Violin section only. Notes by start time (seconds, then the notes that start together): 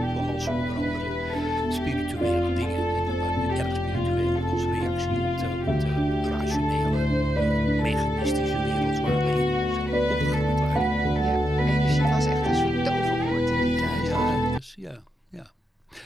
0.02 G4
0.45 B4
1.32 A4
1.77 G4
2.19 F4
2.63 A4
3.07 A4
3.50 G4
3.94 F4
4.37 A4
4.81 F4
5.67 G4
6.51 A4
6.93 C5
7.36 B4
7.79 A4
8.21 G4
9.04 F#4
9.89 B4
10.32 A4
10.73 B4
11.16 A4
11.59 B4
12.01 A4
12.44 G4
13.29 B4
14.13 A4